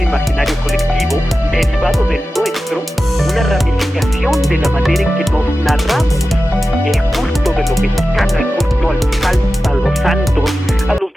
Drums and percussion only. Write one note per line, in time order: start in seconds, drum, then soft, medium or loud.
0.27 kick loud
0.27 closed hi-hat medium
0.48 snare loud
0.48 clap loud
0.69 closed hi-hat medium
0.79 closed hi-hat medium
1.00 closed hi-hat medium
1.10 closed hi-hat medium
1.31 kick loud
1.31 closed hi-hat medium
1.63 kick loud
1.63 closed hi-hat medium
1.94 kick loud
1.94 closed hi-hat medium
2.36 closed hi-hat medium
2.46 closed hi-hat medium
2.56 snare loud
2.56 clap medium
2.67 closed hi-hat medium
2.88 closed hi-hat medium
2.98 kick loud
2.98 closed hi-hat medium
2.98 crash loud
3.29 closed hi-hat medium
3.60 kick loud
3.60 closed hi-hat medium
3.81 snare loud
3.81 clap loud
4.02 kick loud
4.02 closed hi-hat medium
4.12 closed hi-hat medium
4.33 closed hi-hat medium
4.44 closed hi-hat medium
4.65 closed hi-hat medium
4.85 cross-stick loud
4.96 closed hi-hat medium
5.27 kick loud
5.27 closed hi-hat medium
5.69 kick loud
5.69 closed hi-hat medium
5.79 snare medium
5.79 closed hi-hat medium
5.89 snare loud
5.89 clap medium
6.00 kick loud
6.00 closed hi-hat medium
6.10 open hi-hat medium
6.21 closed hi-hat medium
6.31 kick loud
6.31 closed hi-hat medium
6.63 closed hi-hat medium
6.94 kick loud
6.94 closed hi-hat medium
7.14 snare loud
7.14 clap loud
7.35 kick loud
7.35 closed hi-hat medium
7.46 closed hi-hat medium
7.67 closed hi-hat medium
7.77 closed hi-hat medium
7.98 closed hi-hat medium
8.19 cross-stick loud
8.29 closed hi-hat medium
8.60 kick loud
8.60 closed hi-hat medium
8.71 kick medium
9.02 kick loud
9.02 closed hi-hat medium
9.12 snare medium
9.12 closed hi-hat medium
9.22 snare loud
9.22 clap medium
9.33 kick loud
9.33 closed hi-hat medium
9.54 closed hi-hat medium
9.65 kick loud
9.65 closed hi-hat medium
9.96 closed hi-hat medium
10.27 kick loud
10.27 closed hi-hat medium
10.47 snare loud
10.47 clap loud
10.69 kick loud
10.69 closed hi-hat medium
10.79 closed hi-hat medium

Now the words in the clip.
imaginario colectivo derivado del nuestro, una ramificación de la manera en que nos narramos el culto de lo mexicano, el culto a los, a los santos, a los